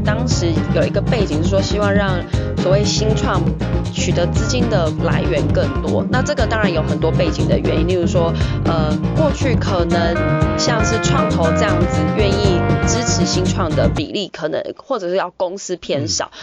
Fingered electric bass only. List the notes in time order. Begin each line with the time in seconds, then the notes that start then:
Already playing: F1
0.18 D#2
0.31 G1
0.68 C2
0.94 A#1
1.32 G1
1.71 muted fingered electric bass stroke
1.82 G2
2.08 G1
2.33 F1
2.71 C2
2.96 C2
3.34 C2
3.60 A#1
3.97 F1
4.22 D#2
4.36 G1
4.73 C2
4.98 A#1
5.36 G1
5.87 G2
6.12 G1
6.39 F1
6.76 C2
7.01 C2
7.38 C2
7.64 A#1
8.03 F1
8.28 D#2
8.41 G1
8.78 C2
9.03 A#1
9.41 G1
9.91 G2
10.17 G1
10.42 F1
10.67 muted fingered electric bass stroke
10.80 F1
11.04 C2
11.30 F2
11.68 G#1
11.92 F2
12.19 F1
12.44 G1
12.82 F1
13.08 G1
13.33 G1
13.71 G1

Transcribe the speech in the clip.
当时有一个背景是说，希望让所谓新创取得资金的来源更多。那这个当然有很多背景的原因，例如说，呃，过去可能像是创投这样子愿意。支持新创的比例可能，或者是要公司偏少。